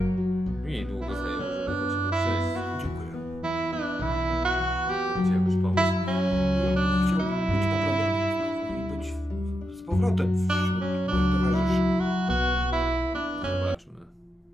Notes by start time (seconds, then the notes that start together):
Already playing: F#3 A#3
0.17 F#3
0.46 B1 B3
0.78 B3
1.01 E4
1.08 B3 D4
1.38 B3 C#4
1.67 F#2 B3 D4
1.97 B3
2.12 E4
2.27 B3
2.56 B3 F#4
2.84 E2 E3
3.14 B3
3.44 E3 E4
3.72 B3 D4
3.99 B1 E3 E4
4.29 B3
4.45 F#4
4.59 E3
4.87 B3 G4
5.15 F#2 F#3
5.46 F#3
5.73 F#3
5.77 E4
6.02 F#3
6.07 C#4
6.30 C#2 F#3
6.62 F#3
6.76 D4
6.91 F#3
7.19 F#3 E4
7.48 G2 G3
7.79 D4
8.08 G3
8.39 D4
8.69 D2 G3
8.99 D4
9.30 G3
9.61 D4
9.90 F#2 F#3
10.21 F#3
10.50 F#3 D4
10.81 F#3 C#4
11.08 C#2 F#3 D4
11.40 F#3
11.54 E4
11.68 F#3
11.98 F#3 F#4
12.28 B1 B3 F#4
12.57 B3
12.72 E4
13.14 B3 D4
13.42 F#2 B3 C#4
13.70 B3